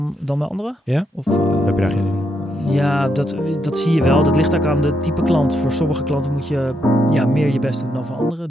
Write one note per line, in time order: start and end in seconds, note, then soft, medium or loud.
1.27 4.04 G2 soft
1.27 2.65 G3 soft
1.27 4.06 A#3 soft
1.32 4.07 F4 medium
2.66 4.05 G3 soft
2.66 4.06 D4 soft
3.03 3.51 C5 soft
3.38 3.91 A#4 soft
3.72 4.20 G4 soft
4.01 6.80 F2 medium
4.01 6.82 F3 soft
4.09 5.19 G#3 soft
4.09 6.83 D#4 medium
5.20 6.82 G#3 soft
5.20 6.82 C4 soft
5.20 6.83 F4 soft
6.83 8.31 A#2 soft
6.83 8.31 G#3 soft
6.83 8.31 C4 soft
6.83 8.31 D#4 medium
8.19 8.31 A#3 soft
8.19 8.31 D4 soft
8.19 8.31 F4 soft